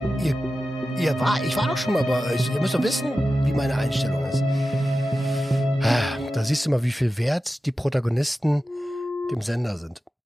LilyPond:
<<
  \new Staff \with { instrumentName = "Violin section" } { \time 4/4 \tempo 4 = 77 ees''1 | e''1 | r1 | }
  \new Staff \with { instrumentName = "Clarinet" } { \time 4/4 r1 | r1 | r2. eis'4 | }
  \new Staff \with { instrumentName = "Analog synth bass" } { \clef bass \time 4/4 c8 c8 c8 c8 c8 c8 c8 c'8 | cis8 cis8 cis8 cis8 cis8 cis8 cis8 cis'8 | r1 | }
  \new Staff \with { instrumentName = "Cello section" } { \clef bass \time 4/4 c1 | cis1 | r1 | }
  \new Staff \with { instrumentName = "Double bass section" } { \clef bass \time 4/4 c,4 r2. | cis,4 r2. | r1 | }
>>